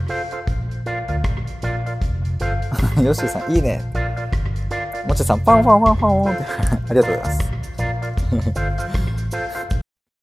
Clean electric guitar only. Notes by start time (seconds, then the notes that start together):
0.09 F4 A4 C5 F5
0.32 F4 A4 C5 F5
0.86 F4 A#4 D5 F5
1.09 F4 A#4 D5 F5
1.63 F4 A#4 D5 F5
1.86 F4 A#4 D5 F5
2.41 F4 A4 C5 F5
3.18 F4 A4 C5 F5
3.41 F4 A4 C5 F5
3.95 F4 A#4 D5 F5
4.17 F4 A#4 D5 F5
4.71 F4 A#4 D5 F5
4.93 F4 A#4 D5 F5
5.48 F4 A4 C5 F5
6.25 F4 A4 C5 F5
6.48 F4 A4 C5 F5
7.02 F4 A#4 D5 F5
7.25 F4 A#4 D5 F5
7.79 F4 A#4 D5 F5
8.02 F4 A#4 D5 F5
8.56 F4 A4 C5 F5
8.78 F4 A4 C5 F5
9.32 F4 A4 C5 F5
9.55 F4 A4 C5 F5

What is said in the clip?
ヨッシーさん、いいね。もちさん、パンファンファンファンって。ありがとうございます。